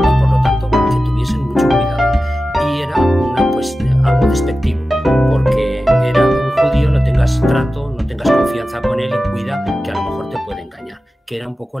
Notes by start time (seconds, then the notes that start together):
0.03 C2 D#5 A5
0.45 A1 G5
0.72 D#3 G#3 C#4 F#4 D#5 B5
0.87 B1
1.28 C#2
1.55 D3 G3 C4 F4
1.70 A#1 D5 G5
1.99 D5 F5
2.13 D2
2.55 E2 D5 A#5
2.95 F2 D3 G3 C4 F4 A5
3.24 muted upright bass stroke
3.37 D2 D3 G3 C4 F4 C5 G5
3.80 C2
4.06 B4 F5
4.21 C#2 D#3 G#3 C#4 F4
4.63 D#2
4.91 D#5
5.05 C2 D3 G3 C4 E4 B4
5.46 G1 C5
5.87 B1 B4 E5
6.15 D3 G3 C4 G4 D5
6.31 C#2
6.57 B4 E5
6.73 C2
7.14 B1
7.42 E3 G3 B3 C#4
7.57 A1
7.99 C#2
8.25 D3 G3 C4 E4 F4 D5, muted upright bass stroke
8.41 D2
8.83 A2 C5
9.11 B4 D5
9.24 G2
9.52 F5
9.66 F2 F3 A3 B3 D4 G5
9.95 G5 B5
10.06 E2 E3 A3 D4 G4
10.35 A5
10.50 D2 G5
10.78 B4 F5
10.92 C#2
11.33 B1 D#3 G#3 C#4 F4